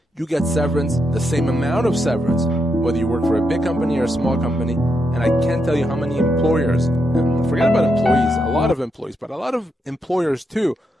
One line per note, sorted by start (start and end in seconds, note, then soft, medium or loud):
0.39 2.23 E2 soft
0.90 1.65 B2 soft
1.37 1.78 B3 soft
1.37 1.79 E4 soft
1.83 2.28 G#3 soft
2.28 4.22 E2 soft
2.73 3.55 E3 soft
3.23 3.73 C#4 soft
3.23 3.73 E4 soft
3.77 4.29 A3 soft
4.24 6.13 E2 soft
4.77 5.54 B2 soft
5.24 5.69 B3 soft
5.24 5.69 E4 soft
5.24 6.19 C#5 medium
5.73 6.48 G#3 soft
6.18 8.03 E2 soft
6.18 7.60 B4 soft
6.67 7.42 B2 soft
7.15 7.57 B3 soft
7.15 7.57 E4 soft
7.61 8.08 G#3 soft
7.61 8.07 E5 medium
8.06 8.72 D#2 soft
8.06 8.72 F#5 medium
8.55 8.72 D#3 soft